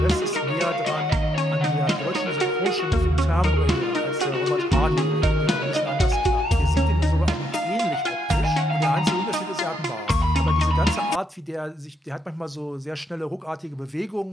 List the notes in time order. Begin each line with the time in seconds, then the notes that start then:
Already playing: D#2 F#4
0.10 F4, snare, closed hi-hat
0.22 G#4
0.34 D#4 A#4, closed hi-hat
0.47 C#5
0.61 F#4, snare, closed hi-hat
0.72 F5
0.85 F#4 D#5, snare, closed hi-hat
0.96 F#5
1.09 D#3 A#3 D#5, kick, closed hi-hat
1.35 C#4 C#5, closed hi-hat
1.61 D#4 F#5, snare, closed hi-hat
1.87 F4 D#5, snare, closed hi-hat
2.00 C#5
2.13 D#4 C#5, snare, closed hi-hat
2.26 A#4
2.39 F#4 A#4, closed hi-hat
2.65 F#4 G#4, closed hi-hat
2.78 F#4
2.92 D#2 A#3, kick, closed hi-hat
3.18 C#4, closed hi-hat
3.44 D#4 A#4, closed hi-hat
3.56 G#4
3.69 F4 F#4, snare, closed hi-hat
3.82 F4
3.95 D#4 A#4, closed hi-hat
4.20 F#4 G#4, closed hi-hat
4.34 F#4
4.46 F#4, closed hi-hat
4.59 F4
4.72 D#3 A#3 F#4, kick, closed hi-hat
4.97 C#4 G#4, closed hi-hat
5.23 D#4 A#4, kick, closed hi-hat
5.49 F4 B4, snare, closed hi-hat
5.62 C#5
5.74 D#4 D#5, closed hi-hat
5.87 F5
6.00 F#4 F#5, kick, closed hi-hat
6.13 G#5
6.25 F#4, kick, closed hi-hat
6.38 A#5
6.51 D#2 A#3, kick, closed hi-hat, shaker
6.77 C#4, closed hi-hat
7.02 D#4, closed hi-hat
7.28 F4, snare, closed hi-hat
7.54 D#4 F5, closed hi-hat, shaker
7.79 F4, closed hi-hat
7.93 F#5
8.05 F4 G#5, closed hi-hat
8.30 D#3 A#3 A#5, kick, closed hi-hat, shaker
8.45 G#5
8.56 C#4 F#5, closed hi-hat
8.70 F5
8.82 D#4 G#5, closed hi-hat
8.97 A#5
9.07 F4, snare, closed hi-hat
9.33 D#4, closed hi-hat, shaker
9.59 F4, closed hi-hat
9.84 F4, closed hi-hat
10.09 D#2 A#3 C#6, kick, closed hi-hat, shaker
10.22 B5
10.36 C#4 A#5, closed hi-hat
10.48 C#6
10.60 D#4 C#6, closed hi-hat
10.71 B5
10.85 F4 A#5, snare, closed hi-hat
10.97 G#5
11.12 D#4, shaker